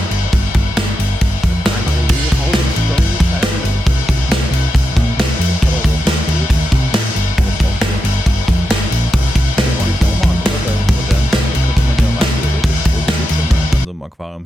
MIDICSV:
0, 0, Header, 1, 3, 480
1, 0, Start_track
1, 0, Tempo, 439560
1, 367, Time_signature, 4, 2, 24, 8
1, 15125, End_track
2, 0, Start_track
2, 0, Title_t, "Fingered electric bass"
2, 0, Program_c, 0, 33
2, 112, Note_on_c, 0, 31, 86
2, 275, Note_off_c, 0, 31, 0
2, 357, Note_on_c, 0, 31, 101
2, 519, Note_off_c, 0, 31, 0
2, 599, Note_on_c, 0, 31, 82
2, 760, Note_off_c, 0, 31, 0
2, 834, Note_on_c, 0, 31, 81
2, 998, Note_off_c, 0, 31, 0
2, 1076, Note_on_c, 0, 31, 93
2, 1240, Note_off_c, 0, 31, 0
2, 1324, Note_on_c, 0, 31, 93
2, 1486, Note_off_c, 0, 31, 0
2, 1567, Note_on_c, 0, 41, 92
2, 1728, Note_off_c, 0, 41, 0
2, 1800, Note_on_c, 0, 31, 91
2, 1963, Note_off_c, 0, 31, 0
2, 2033, Note_on_c, 0, 38, 91
2, 2285, Note_off_c, 0, 38, 0
2, 2285, Note_on_c, 0, 36, 94
2, 2448, Note_off_c, 0, 36, 0
2, 2532, Note_on_c, 0, 36, 95
2, 2693, Note_off_c, 0, 36, 0
2, 2764, Note_on_c, 0, 36, 87
2, 2928, Note_off_c, 0, 36, 0
2, 3012, Note_on_c, 0, 33, 89
2, 3174, Note_off_c, 0, 33, 0
2, 3255, Note_on_c, 0, 31, 98
2, 3416, Note_off_c, 0, 31, 0
2, 3492, Note_on_c, 0, 41, 100
2, 3654, Note_off_c, 0, 41, 0
2, 3723, Note_on_c, 0, 31, 87
2, 3888, Note_off_c, 0, 31, 0
2, 3968, Note_on_c, 0, 31, 97
2, 4132, Note_off_c, 0, 31, 0
2, 4213, Note_on_c, 0, 36, 100
2, 4375, Note_off_c, 0, 36, 0
2, 4462, Note_on_c, 0, 36, 92
2, 4621, Note_off_c, 0, 36, 0
2, 4678, Note_on_c, 0, 36, 87
2, 4845, Note_off_c, 0, 36, 0
2, 4918, Note_on_c, 0, 36, 103
2, 5086, Note_off_c, 0, 36, 0
2, 5173, Note_on_c, 0, 36, 98
2, 5336, Note_off_c, 0, 36, 0
2, 5416, Note_on_c, 0, 46, 96
2, 5578, Note_off_c, 0, 46, 0
2, 5641, Note_on_c, 0, 36, 98
2, 5808, Note_off_c, 0, 36, 0
2, 5882, Note_on_c, 0, 41, 103
2, 6048, Note_off_c, 0, 41, 0
2, 6136, Note_on_c, 0, 39, 93
2, 6298, Note_off_c, 0, 39, 0
2, 6383, Note_on_c, 0, 39, 91
2, 6543, Note_off_c, 0, 39, 0
2, 6610, Note_on_c, 0, 39, 93
2, 6774, Note_off_c, 0, 39, 0
2, 6848, Note_on_c, 0, 39, 99
2, 7013, Note_off_c, 0, 39, 0
2, 7089, Note_on_c, 0, 39, 97
2, 7253, Note_off_c, 0, 39, 0
2, 7334, Note_on_c, 0, 48, 101
2, 7496, Note_off_c, 0, 48, 0
2, 7563, Note_on_c, 0, 45, 93
2, 7729, Note_off_c, 0, 45, 0
2, 7809, Note_on_c, 0, 31, 99
2, 7973, Note_off_c, 0, 31, 0
2, 8056, Note_on_c, 0, 31, 104
2, 8217, Note_off_c, 0, 31, 0
2, 8295, Note_on_c, 0, 31, 83
2, 8457, Note_off_c, 0, 31, 0
2, 8525, Note_on_c, 0, 31, 89
2, 8690, Note_off_c, 0, 31, 0
2, 8775, Note_on_c, 0, 31, 97
2, 8936, Note_off_c, 0, 31, 0
2, 9019, Note_on_c, 0, 31, 95
2, 9179, Note_off_c, 0, 31, 0
2, 9260, Note_on_c, 0, 41, 96
2, 9419, Note_off_c, 0, 41, 0
2, 9487, Note_on_c, 0, 31, 94
2, 9650, Note_off_c, 0, 31, 0
2, 9727, Note_on_c, 0, 34, 100
2, 9890, Note_off_c, 0, 34, 0
2, 9971, Note_on_c, 0, 36, 89
2, 10133, Note_off_c, 0, 36, 0
2, 10209, Note_on_c, 0, 36, 86
2, 10371, Note_off_c, 0, 36, 0
2, 10450, Note_on_c, 0, 36, 91
2, 10611, Note_off_c, 0, 36, 0
2, 10694, Note_on_c, 0, 30, 91
2, 10854, Note_off_c, 0, 30, 0
2, 10928, Note_on_c, 0, 31, 93
2, 11089, Note_off_c, 0, 31, 0
2, 11166, Note_on_c, 0, 41, 104
2, 11328, Note_off_c, 0, 41, 0
2, 11404, Note_on_c, 0, 31, 99
2, 11566, Note_off_c, 0, 31, 0
2, 11646, Note_on_c, 0, 31, 101
2, 11884, Note_on_c, 0, 36, 86
2, 11900, Note_off_c, 0, 31, 0
2, 12045, Note_off_c, 0, 36, 0
2, 12125, Note_on_c, 0, 36, 85
2, 12286, Note_off_c, 0, 36, 0
2, 12373, Note_on_c, 0, 36, 93
2, 12530, Note_off_c, 0, 36, 0
2, 12612, Note_on_c, 0, 36, 91
2, 12770, Note_off_c, 0, 36, 0
2, 12846, Note_on_c, 0, 36, 94
2, 13005, Note_off_c, 0, 36, 0
2, 13088, Note_on_c, 0, 46, 101
2, 13246, Note_off_c, 0, 46, 0
2, 13319, Note_on_c, 0, 36, 98
2, 13480, Note_off_c, 0, 36, 0
2, 13568, Note_on_c, 0, 38, 95
2, 13725, Note_off_c, 0, 38, 0
2, 13802, Note_on_c, 0, 39, 96
2, 13960, Note_off_c, 0, 39, 0
2, 14038, Note_on_c, 0, 39, 89
2, 14197, Note_off_c, 0, 39, 0
2, 14276, Note_on_c, 0, 39, 85
2, 14436, Note_off_c, 0, 39, 0
2, 14524, Note_on_c, 0, 39, 92
2, 14681, Note_off_c, 0, 39, 0
2, 14743, Note_on_c, 0, 39, 99
2, 14906, Note_off_c, 0, 39, 0
2, 14982, Note_on_c, 0, 48, 103
2, 15125, Note_off_c, 0, 48, 0
2, 15125, End_track
3, 0, Start_track
3, 0, Title_t, "Drums"
3, 121, Note_on_c, 9, 49, 59
3, 230, Note_off_c, 9, 49, 0
3, 359, Note_on_c, 9, 49, 67
3, 360, Note_on_c, 9, 36, 107
3, 468, Note_off_c, 9, 49, 0
3, 469, Note_off_c, 9, 36, 0
3, 594, Note_on_c, 9, 49, 62
3, 598, Note_on_c, 9, 36, 87
3, 703, Note_off_c, 9, 49, 0
3, 707, Note_off_c, 9, 36, 0
3, 838, Note_on_c, 9, 49, 72
3, 842, Note_on_c, 9, 38, 107
3, 947, Note_off_c, 9, 49, 0
3, 951, Note_off_c, 9, 38, 0
3, 1088, Note_on_c, 9, 49, 60
3, 1197, Note_off_c, 9, 49, 0
3, 1322, Note_on_c, 9, 49, 75
3, 1325, Note_on_c, 9, 36, 77
3, 1431, Note_off_c, 9, 49, 0
3, 1435, Note_off_c, 9, 36, 0
3, 1566, Note_on_c, 9, 36, 80
3, 1566, Note_on_c, 9, 49, 57
3, 1675, Note_off_c, 9, 49, 0
3, 1676, Note_off_c, 9, 36, 0
3, 1806, Note_on_c, 9, 49, 82
3, 1811, Note_on_c, 9, 38, 113
3, 1915, Note_off_c, 9, 49, 0
3, 1920, Note_off_c, 9, 38, 0
3, 2047, Note_on_c, 9, 49, 63
3, 2157, Note_off_c, 9, 49, 0
3, 2282, Note_on_c, 9, 49, 83
3, 2282, Note_on_c, 9, 57, 113
3, 2290, Note_on_c, 9, 36, 118
3, 2392, Note_off_c, 9, 49, 0
3, 2392, Note_off_c, 9, 57, 0
3, 2399, Note_off_c, 9, 36, 0
3, 2533, Note_on_c, 9, 36, 96
3, 2534, Note_on_c, 9, 49, 73
3, 2642, Note_off_c, 9, 36, 0
3, 2643, Note_off_c, 9, 49, 0
3, 2764, Note_on_c, 9, 49, 85
3, 2768, Note_on_c, 9, 38, 109
3, 2873, Note_off_c, 9, 49, 0
3, 2877, Note_off_c, 9, 38, 0
3, 3014, Note_on_c, 9, 49, 65
3, 3123, Note_off_c, 9, 49, 0
3, 3251, Note_on_c, 9, 49, 80
3, 3255, Note_on_c, 9, 36, 91
3, 3360, Note_off_c, 9, 49, 0
3, 3364, Note_off_c, 9, 36, 0
3, 3496, Note_on_c, 9, 49, 65
3, 3497, Note_on_c, 9, 36, 95
3, 3605, Note_off_c, 9, 49, 0
3, 3606, Note_off_c, 9, 36, 0
3, 3739, Note_on_c, 9, 49, 85
3, 3743, Note_on_c, 9, 38, 122
3, 3848, Note_off_c, 9, 49, 0
3, 3852, Note_off_c, 9, 38, 0
3, 3985, Note_on_c, 9, 49, 55
3, 4095, Note_off_c, 9, 49, 0
3, 4221, Note_on_c, 9, 36, 111
3, 4224, Note_on_c, 9, 49, 77
3, 4330, Note_off_c, 9, 36, 0
3, 4333, Note_off_c, 9, 49, 0
3, 4464, Note_on_c, 9, 36, 102
3, 4470, Note_on_c, 9, 49, 69
3, 4573, Note_off_c, 9, 36, 0
3, 4579, Note_off_c, 9, 49, 0
3, 4709, Note_on_c, 9, 49, 82
3, 4714, Note_on_c, 9, 38, 121
3, 4818, Note_off_c, 9, 49, 0
3, 4823, Note_off_c, 9, 38, 0
3, 4950, Note_on_c, 9, 49, 68
3, 5059, Note_off_c, 9, 49, 0
3, 5183, Note_on_c, 9, 36, 81
3, 5191, Note_on_c, 9, 49, 84
3, 5292, Note_off_c, 9, 36, 0
3, 5301, Note_off_c, 9, 49, 0
3, 5422, Note_on_c, 9, 36, 91
3, 5427, Note_on_c, 9, 49, 61
3, 5532, Note_off_c, 9, 36, 0
3, 5537, Note_off_c, 9, 49, 0
3, 5670, Note_on_c, 9, 49, 91
3, 5674, Note_on_c, 9, 38, 109
3, 5779, Note_off_c, 9, 49, 0
3, 5783, Note_off_c, 9, 38, 0
3, 5910, Note_on_c, 9, 49, 75
3, 6019, Note_off_c, 9, 49, 0
3, 6141, Note_on_c, 9, 36, 101
3, 6147, Note_on_c, 9, 49, 86
3, 6251, Note_off_c, 9, 36, 0
3, 6256, Note_off_c, 9, 49, 0
3, 6382, Note_on_c, 9, 36, 95
3, 6389, Note_on_c, 9, 49, 75
3, 6491, Note_off_c, 9, 36, 0
3, 6498, Note_off_c, 9, 49, 0
3, 6623, Note_on_c, 9, 49, 87
3, 6627, Note_on_c, 9, 38, 105
3, 6732, Note_off_c, 9, 49, 0
3, 6737, Note_off_c, 9, 38, 0
3, 6863, Note_on_c, 9, 49, 71
3, 6972, Note_off_c, 9, 49, 0
3, 7099, Note_on_c, 9, 36, 85
3, 7101, Note_on_c, 9, 49, 81
3, 7208, Note_off_c, 9, 36, 0
3, 7211, Note_off_c, 9, 49, 0
3, 7337, Note_on_c, 9, 49, 64
3, 7339, Note_on_c, 9, 36, 89
3, 7446, Note_off_c, 9, 49, 0
3, 7448, Note_off_c, 9, 36, 0
3, 7576, Note_on_c, 9, 49, 96
3, 7580, Note_on_c, 9, 38, 124
3, 7685, Note_off_c, 9, 49, 0
3, 7689, Note_off_c, 9, 38, 0
3, 7819, Note_on_c, 9, 49, 61
3, 7928, Note_off_c, 9, 49, 0
3, 8060, Note_on_c, 9, 36, 120
3, 8061, Note_on_c, 9, 49, 80
3, 8169, Note_off_c, 9, 36, 0
3, 8170, Note_off_c, 9, 49, 0
3, 8300, Note_on_c, 9, 36, 89
3, 8306, Note_on_c, 9, 49, 64
3, 8409, Note_off_c, 9, 36, 0
3, 8415, Note_off_c, 9, 49, 0
3, 8530, Note_on_c, 9, 49, 76
3, 8534, Note_on_c, 9, 38, 115
3, 8639, Note_off_c, 9, 49, 0
3, 8643, Note_off_c, 9, 38, 0
3, 8787, Note_on_c, 9, 49, 67
3, 8896, Note_off_c, 9, 49, 0
3, 9021, Note_on_c, 9, 36, 81
3, 9023, Note_on_c, 9, 49, 74
3, 9131, Note_off_c, 9, 36, 0
3, 9132, Note_off_c, 9, 49, 0
3, 9261, Note_on_c, 9, 36, 81
3, 9266, Note_on_c, 9, 49, 59
3, 9371, Note_off_c, 9, 36, 0
3, 9375, Note_off_c, 9, 49, 0
3, 9503, Note_on_c, 9, 49, 89
3, 9507, Note_on_c, 9, 38, 114
3, 9612, Note_off_c, 9, 49, 0
3, 9616, Note_off_c, 9, 38, 0
3, 9742, Note_on_c, 9, 49, 68
3, 9851, Note_off_c, 9, 49, 0
3, 9974, Note_on_c, 9, 49, 91
3, 9977, Note_on_c, 9, 36, 117
3, 10083, Note_off_c, 9, 49, 0
3, 10086, Note_off_c, 9, 36, 0
3, 10215, Note_on_c, 9, 36, 93
3, 10215, Note_on_c, 9, 49, 75
3, 10325, Note_off_c, 9, 36, 0
3, 10325, Note_off_c, 9, 49, 0
3, 10459, Note_on_c, 9, 49, 87
3, 10463, Note_on_c, 9, 38, 109
3, 10568, Note_off_c, 9, 49, 0
3, 10573, Note_off_c, 9, 38, 0
3, 10698, Note_on_c, 9, 49, 70
3, 10807, Note_off_c, 9, 49, 0
3, 10934, Note_on_c, 9, 36, 81
3, 10939, Note_on_c, 9, 49, 80
3, 11043, Note_off_c, 9, 36, 0
3, 11048, Note_off_c, 9, 49, 0
3, 11175, Note_on_c, 9, 36, 89
3, 11181, Note_on_c, 9, 49, 63
3, 11284, Note_off_c, 9, 36, 0
3, 11290, Note_off_c, 9, 49, 0
3, 11417, Note_on_c, 9, 49, 99
3, 11421, Note_on_c, 9, 38, 120
3, 11526, Note_off_c, 9, 49, 0
3, 11530, Note_off_c, 9, 38, 0
3, 11656, Note_on_c, 9, 49, 60
3, 11765, Note_off_c, 9, 49, 0
3, 11889, Note_on_c, 9, 36, 113
3, 11889, Note_on_c, 9, 49, 85
3, 11998, Note_off_c, 9, 36, 0
3, 11998, Note_off_c, 9, 49, 0
3, 12130, Note_on_c, 9, 36, 95
3, 12138, Note_on_c, 9, 49, 70
3, 12239, Note_off_c, 9, 36, 0
3, 12247, Note_off_c, 9, 49, 0
3, 12365, Note_on_c, 9, 49, 71
3, 12370, Note_on_c, 9, 38, 111
3, 12475, Note_off_c, 9, 49, 0
3, 12479, Note_off_c, 9, 38, 0
3, 12609, Note_on_c, 9, 49, 66
3, 12718, Note_off_c, 9, 49, 0
3, 12849, Note_on_c, 9, 36, 81
3, 12860, Note_on_c, 9, 49, 67
3, 12958, Note_off_c, 9, 36, 0
3, 12970, Note_off_c, 9, 49, 0
3, 13088, Note_on_c, 9, 36, 88
3, 13098, Note_on_c, 9, 49, 68
3, 13197, Note_off_c, 9, 36, 0
3, 13207, Note_off_c, 9, 49, 0
3, 13332, Note_on_c, 9, 49, 84
3, 13337, Note_on_c, 9, 38, 110
3, 13441, Note_off_c, 9, 49, 0
3, 13446, Note_off_c, 9, 38, 0
3, 13574, Note_on_c, 9, 49, 63
3, 13683, Note_off_c, 9, 49, 0
3, 13801, Note_on_c, 9, 36, 117
3, 13807, Note_on_c, 9, 49, 95
3, 13910, Note_off_c, 9, 36, 0
3, 13917, Note_off_c, 9, 49, 0
3, 14033, Note_on_c, 9, 49, 78
3, 14038, Note_on_c, 9, 36, 97
3, 14142, Note_off_c, 9, 49, 0
3, 14148, Note_off_c, 9, 36, 0
3, 14283, Note_on_c, 9, 49, 83
3, 14287, Note_on_c, 9, 38, 100
3, 14392, Note_off_c, 9, 49, 0
3, 14397, Note_off_c, 9, 38, 0
3, 14513, Note_on_c, 9, 49, 66
3, 14622, Note_off_c, 9, 49, 0
3, 14751, Note_on_c, 9, 49, 76
3, 14752, Note_on_c, 9, 36, 86
3, 14860, Note_off_c, 9, 49, 0
3, 14861, Note_off_c, 9, 36, 0
3, 14986, Note_on_c, 9, 49, 67
3, 14989, Note_on_c, 9, 36, 90
3, 15095, Note_off_c, 9, 49, 0
3, 15098, Note_off_c, 9, 36, 0
3, 15125, End_track
0, 0, End_of_file